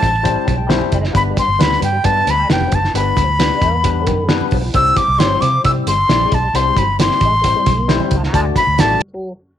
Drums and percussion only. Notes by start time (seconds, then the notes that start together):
0.03 kick, closed hi-hat
0.25 kick, closed hi-hat
0.47 kick, closed hi-hat, muted conga, low conga
0.70 snare, closed hi-hat, high conga
0.81 high conga
0.92 kick, closed hi-hat
1.04 snare
1.15 kick, closed hi-hat, muted conga
1.37 kick, closed hi-hat, muted conga
1.60 snare, closed hi-hat, high conga
1.72 snare
1.81 closed hi-hat, low conga
2.04 kick, closed hi-hat
2.27 closed hi-hat, muted conga
2.50 snare, closed hi-hat, high conga
2.61 high conga
2.72 kick, closed hi-hat
2.84 snare
2.95 closed hi-hat, muted conga
3.16 kick, closed hi-hat, muted conga
3.40 snare, closed hi-hat, high conga
3.62 kick, closed hi-hat
3.84 kick, closed hi-hat
4.07 kick, closed hi-hat, muted conga, low conga
4.29 snare, closed hi-hat, high conga
4.41 high conga
4.51 kick, open hi-hat, high conga
4.74 kick, closed hi-hat, muted conga
4.97 kick, closed hi-hat, muted conga
5.20 snare, closed hi-hat, high conga
5.41 closed hi-hat, low conga
5.65 kick, closed hi-hat
5.87 closed hi-hat, muted conga
6.09 snare, closed hi-hat, high conga
6.21 high conga
6.32 kick, closed hi-hat
6.55 closed hi-hat, muted conga
6.77 kick, closed hi-hat, muted conga
6.99 snare, closed hi-hat, high conga
7.11 snare
7.21 kick, closed hi-hat
7.44 kick, closed hi-hat
7.66 kick, closed hi-hat, muted conga, low conga
7.89 snare, closed hi-hat, high conga
8.00 high conga
8.11 kick, closed hi-hat
8.23 snare
8.34 kick, closed hi-hat
8.56 kick, closed hi-hat, muted conga
8.78 snare, closed hi-hat, high conga